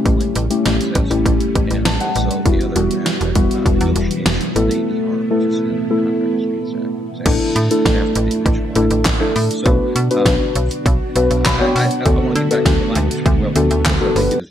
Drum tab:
CC |----------------|----------------|----------------|x---------------|
HH |xxxxxxxxxxxxxxxx|xxxxxxxxxxxxxxxx|----------------|x-xxx-xxx-xxx-ox|
CP |----------------|----------------|----------------|------------x---|
SD |----o-------o---|----o-------o---|----------------|----o-------o---|
BD |o-----o-o-o-----|o-----o-o-------|----------------|o---o---o---o---|

CC |----------------|----------------|
HH |x-xxx-xxx-xxx-ox|x-xxx-xxx-xxx-ox|
CP |------------x---|------------x---|
SD |----o-------o---|----o-------o---|
BD |o---o---o---o---|o---o---o---o---|